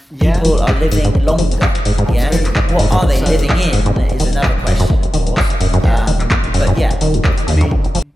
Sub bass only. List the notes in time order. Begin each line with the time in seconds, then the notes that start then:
0.45 F1
0.81 F1
0.91 F1
1.38 F1
1.85 F1
2.32 F1
2.69 F1
2.79 F1
3.26 F1
3.73 F1
4.20 D#1
4.56 D#1
4.67 D#1
5.14 D#1
5.60 D#1
6.07 D#1
6.44 D#1
6.54 D#1
7.01 D#1
7.48 D#2
7.95 F1